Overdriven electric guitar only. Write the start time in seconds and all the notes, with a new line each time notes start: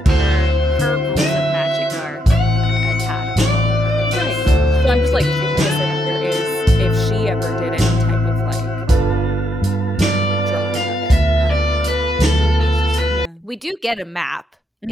0.09 C5
1.18 E5
2.32 F#5
3.39 D5
4.13 C5
4.82 B4
5.23 B4
5.61 A4
10.02 D5
10.75 F5
11.12 E5
11.50 D5
11.88 B4
12.24 A4
12.61 A4
12.98 B4